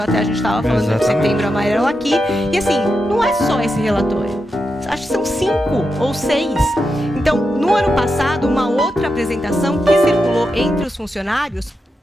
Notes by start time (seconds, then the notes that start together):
0.08 B1
0.64 A#3 B3 D#4
0.99 F#4 A#4 D#5
1.18 F#1
1.73 A#3 B3 D#4
2.12 B4 D5 G5
2.29 G2
2.66 B4 D5 G5
2.84 G#3 B3 F4 G4
3.23 D5 F5 B5
3.40 D2 D3
3.97 G#3 B3 F4 G4
4.53 C2
5.10 A#3 C4 D#4
5.46 A#4 D#5 G5
5.66 G1
6.23 A#3 C4 D#4
6.56 A#5
6.77 A#1 D3
7.31 G#3 A#3 B3 D4
7.68 B4 D5 G#5
7.87 F1
8.41 G#3 A#3 B3 D4
8.78 B5
8.96 D#2
9.49 F3 G3 D4 D#4
9.87 F4 G4 D5
10.03 A#1
10.58 F3 G3 D4 D#4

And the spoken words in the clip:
Até a gente estava falando de Exatamente. setembro amarelo aqui. E assim, não é só esse relatório. Acho que são cinco ou seis. Então, no ano passado, uma outra apresentação que circulou entre os funcionários